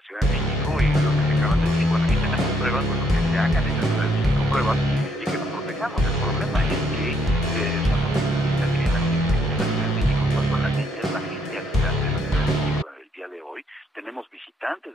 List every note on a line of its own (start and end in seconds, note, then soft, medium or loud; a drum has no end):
0.21 0.62 C#1 loud
0.21 0.64 C#2 loud
0.21 kick loud
0.21 crash medium
0.64 0.78 C#1 medium
0.64 0.80 C#2 medium
0.64 crash medium
0.79 1.47 D1 medium
0.79 1.51 D2 medium
0.79 kick loud
0.94 snare loud
0.94 crash medium
1.37 crash medium
1.51 2.05 E1 medium
1.51 2.08 E2 medium
1.51 kick loud
1.65 crash medium
2.09 3.06 C#1 medium
2.09 3.09 C#2 loud
2.09 kick loud
2.09 crash medium
2.37 snare loud
2.37 crash medium
2.81 crash medium
3.09 3.50 E1 loud
3.09 3.52 E2 loud
3.09 kick loud
3.09 crash medium
3.52 3.80 D1 loud
3.52 3.81 D2 loud
3.52 kick loud
3.52 crash medium
3.68 snare soft
3.81 4.22 A1 medium
3.81 4.24 A2 medium
3.81 snare loud
3.81 crash medium
4.24 4.93 C#1 loud
4.24 4.95 C#2 loud
4.24 kick loud
4.24 crash medium
4.53 crash medium
4.96 crash medium
5.25 snare loud
5.25 crash medium
5.68 crash medium
5.97 6.38 C#1 loud
5.97 6.40 C#2 loud
5.97 kick loud
5.97 crash medium
6.41 6.55 C#1 medium
6.41 6.55 C#2 medium
6.41 crash medium
6.55 7.24 D1 medium
6.55 7.27 D2 loud
6.55 kick loud
6.55 snare soft
6.70 snare loud
6.70 crash medium
7.13 crash medium
7.27 7.81 E1 medium
7.27 7.84 E2 medium
7.27 kick loud
7.42 crash loud
7.85 8.82 C#1 loud
7.85 8.86 C#2 loud
7.85 kick loud
7.85 crash medium
8.14 snare loud
8.14 crash medium
8.57 crash medium
8.86 9.26 E1 loud
8.86 9.29 E2 loud
8.86 kick loud
8.86 crash medium
9.29 9.56 D1 loud
9.29 9.58 D2 loud
9.29 kick loud
9.29 crash medium
9.58 9.98 A1 medium
9.58 10.00 A2 loud
9.58 snare loud
9.58 crash medium
10.01 10.70 C#1 loud
10.01 10.73 C#2 loud
10.01 kick loud
10.01 crash medium
10.30 crash medium
10.74 crash medium
11.02 snare loud
11.02 crash medium
11.45 crash medium
11.74 12.14 C#1 loud
11.74 12.16 C#2 loud
11.74 kick loud
11.74 crash medium
12.17 12.31 C#1 medium
12.17 12.32 C#2 medium
12.17 crash medium
12.32 12.83 D1 loud
12.32 12.83 D2 medium
12.32 kick loud
12.32 snare soft
12.47 snare loud
12.47 crash medium